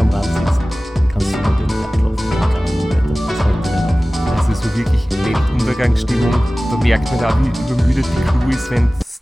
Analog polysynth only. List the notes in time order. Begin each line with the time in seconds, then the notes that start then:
Already playing: E3 G3 B3 D4 F#5
0.35 E3 G3 B3 D4 F#4
0.60 E3 G3 B3 D4 F#4
0.95 D3 A3 B3 C#4 F#4
1.33 D3 A3 B3 C#4 F#4
2.31 E3 A3 B3 D4 G4
2.55 E3 A3 B3 D4 G4
2.90 E3 A3 D4 F#4
3.53 E3 A3 C#4 D4 F#4
3.63 E3 G3 B3 D4 F#5
4.26 E3 G3 B3 D4 F#4
4.50 E3 G3 B3 D4 F#4
4.86 D3 A3 B3 C#4 F#4
5.23 D3 A3 B3 C#4 F#4
6.21 E3 A3 B3 D4 G4
6.45 E3 A3 B3 D4 G4
6.81 E3 A3 C#4 D4 F#4
7.05 E3 A3 D4 A4 C#5
7.54 E3 A3 C#4 D4 A4
8.16 E3 G3 B3 D4 F#4
8.40 E3 G3 B3 D4 F#4
8.76 D3 A3 B3 C#4 F#4